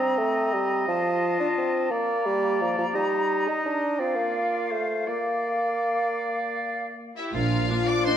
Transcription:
Already playing: bassoon C4, clarinet C4, oboe D#5, flute A#5
0.18 bassoon A3
0.53 bassoon G3
0.88 bassoon F3, clarinet F4, flute A5
1.40 bassoon D4
1.58 bassoon C4
1.91 clarinet A#3, bassoon A#3, oboe D5, flute A#5
2.26 bassoon G3
2.61 bassoon F3
2.78 bassoon F3
2.94 bassoon G3, clarinet D#4, oboe D#5
3.48 bassoon D#4
3.66 bassoon D4
3.99 bassoon C4, clarinet F4, oboe D5, flute F5
4.16 bassoon A#3
4.71 bassoon A3, oboe C5
5.07 clarinet A#3, bassoon A#3, oboe D5, flute F5
7.16 violin section E4 E5, oboe E4, flute G4
7.34 double bass section A#1, cello section A#2, bassoon F3, clarinet D4, french horn section D4, violin section F4 F5, oboe F4, flute A#4
7.69 viola section A#3 D4, french horn section F4
7.87 violin section D5 D6, oboe D5, flute F5
8.05 viola section A#3 D4, oboe C5, violin section C5 C6, flute D#5

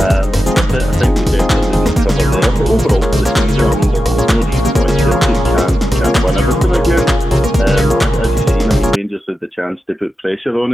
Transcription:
Already playing: analog synth pad D#3 G#3 C4 D#4
0.00 shaker
0.10 acid bass F2, kick, closed hi-hat, shaker
0.23 closed hi-hat, shaker
0.34 analog synth bass F1, acid bass G2, cross-stick, open hi-hat
0.46 acid bass F3, tine electric piano C4 D#4 F4 G#4, closed hi-hat, shaker
0.57 acid bass F3, kick, clap, closed hi-hat, shaker
0.69 acid bass G#2, cross-stick, closed hi-hat, mid tom, shaker
0.80 analog synth bass F1, open hi-hat
0.93 acid bass F2, closed hi-hat, mid tom, shaker
1.03 acid bass F2, tine electric piano C4 D#4 F4 G#4, kick, cross-stick, closed hi-hat, shaker
1.16 snare, closed hi-hat, shaker
1.27 analog synth bass F1, acid bass F2, kick, open hi-hat, mid tom
1.39 acid bass F3, tine electric piano C4 D#4 F4 G#4, cross-stick, snare, closed hi-hat, shaker
1.50 acid bass G#2, kick, clap, closed hi-hat, shaker
1.63 snare, closed hi-hat, shaker
1.73 analog synth bass F1, acid bass F2, tine electric piano C4 D#4 F4 G#4, open hi-hat, mid tom
1.86 acid bass D#2, cross-stick, snare, closed hi-hat, shaker
1.96 analog synth pad C#3 A#3 F4, acid bass A#3, ambient pad F4, kick, closed hi-hat, shaker
2.09 acid bass C#3, snare, closed hi-hat, shaker
2.17 analog synth bass A#1, ambient pad C#6, cross-stick, open hi-hat
2.32 acid bass F3, tine electric piano F4 G#4 A#4 C#5, closed hi-hat, shaker
2.40 acid bass A#2, ambient pad A#4, kick, clap, closed hi-hat, shaker
2.56 cross-stick, closed hi-hat, mid tom, shaker
2.66 analog synth bass A#1, acid bass C3, ambient pad G#5, open hi-hat
2.79 acid bass A#2, closed hi-hat, mid tom, shaker
2.89 acid bass A#2, kick, cross-stick, closed hi-hat, shaker
3.02 tine electric piano F4 G#4 A#4 C#5, clap, closed hi-hat, shaker
3.13 analog synth bass A#1, acid bass C3, open hi-hat, mid tom
3.25 acid bass A#3, tine electric piano F4 G#4 A#4 C#5, cross-stick, snare, closed hi-hat, shaker
3.36 acid bass A#3, kick, clap, closed hi-hat, shaker
3.49 acid bass C#3, closed hi-hat, shaker
3.59 analog synth bass A#1, tine electric piano F4 G#4 A#4 C#5, open hi-hat, mid tom
3.72 acid bass F3, cross-stick, closed hi-hat, shaker
3.82 acid bass A#2, kick, closed hi-hat, shaker
3.95 closed hi-hat, shaker
4.06 analog synth bass A#1, acid bass C3, cross-stick, open hi-hat
4.18 acid bass A#2, tine electric piano F4 G#4 A#4 C#5, closed hi-hat, shaker
4.29 acid bass A#2, kick, clap, closed hi-hat, shaker
4.42 cross-stick, closed hi-hat, mid tom, shaker
4.52 analog synth bass A#1, acid bass C3, open hi-hat
4.65 acid bass A#3, closed hi-hat, mid tom, shaker
4.75 acid bass A#3, tine electric piano F4 G#4 A#4 C#5, kick, cross-stick, closed hi-hat, shaker
4.88 acid bass C#3, snare, closed hi-hat, shaker
4.99 analog synth bass A#1, open hi-hat, mid tom
5.11 acid bass F3, tine electric piano F4 G#4 A#4 C#5, cross-stick, closed hi-hat, shaker
5.22 acid bass A#2, kick, clap, closed hi-hat, shaker
5.35 snare, closed hi-hat, shaker
5.45 analog synth bass A#1, acid bass C3, tine electric piano F4 G#4 A#4 C#5, open hi-hat
5.58 acid bass A#2, cross-stick, snare, closed hi-hat, shaker
5.68 acid bass A#2, analog synth pad C3, kick, closed hi-hat, shaker
5.81 snare, closed hi-hat, shaker
5.92 analog synth bass A#1, acid bass C3, cross-stick, open hi-hat
6.04 acid bass A#3, tine electric piano F4 G#4 A#4 C#5, closed hi-hat, shaker
6.15 acid bass A#3, kick, clap, closed hi-hat, shaker
6.27 acid bass C#3, cross-stick, closed hi-hat, mid tom, shaker
6.38 analog synth bass A#1, open hi-hat
6.51 acid bass F3, closed hi-hat, mid tom, shaker
6.61 acid bass A#2, kick, cross-stick, closed hi-hat, shaker
6.74 tine electric piano F4 G#4 A#4 C#5, clap, closed hi-hat, shaker
6.85 analog synth bass A#1, acid bass C3, open hi-hat, mid tom
6.97 acid bass A#2, tine electric piano F4 G#4 A#4 C#5, cross-stick, snare, closed hi-hat, shaker
7.08 acid bass A#2, kick, clap, closed hi-hat, shaker
7.21 closed hi-hat, shaker
7.31 analog synth bass A#1, acid bass C3, tine electric piano F4 G#4 A#4 C#5, open hi-hat, mid tom
7.44 acid bass A#3, cross-stick, closed hi-hat, shaker
7.54 acid bass A#3, kick, closed hi-hat, shaker
7.67 acid bass C#3, snare, closed hi-hat, shaker
7.78 analog synth bass A#1, cross-stick, clap, open hi-hat
7.90 acid bass F3, tine electric piano F4 G#4 A#4 C#5, closed hi-hat, shaker
8.01 acid bass A#2, kick, clap, closed hi-hat, shaker
8.14 cross-stick, closed hi-hat, mid tom, shaker
8.24 analog synth bass A#1, acid bass C3, open hi-hat
8.37 acid bass A#2, closed hi-hat, mid tom, shaker
8.47 acid bass A#2, tine electric piano F4 G#4 A#4 C#5, kick, cross-stick, closed hi-hat, shaker
8.60 snare, closed hi-hat, shaker
8.71 analog synth bass A#1, acid bass C3, kick, snare, open hi-hat, mid tom
8.83 acid bass A#3, tine electric piano F4 G#4 A#4 C#5, closed hi-hat, shaker

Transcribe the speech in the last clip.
Um, so I, th- I think we definitely need cover there. But overall for the season, I mean, there, there's no reason why Celtic can't can't win everything again. Mm-hmm. Um, as, as you've seen, I mean, Rangers had the chance to put pressure on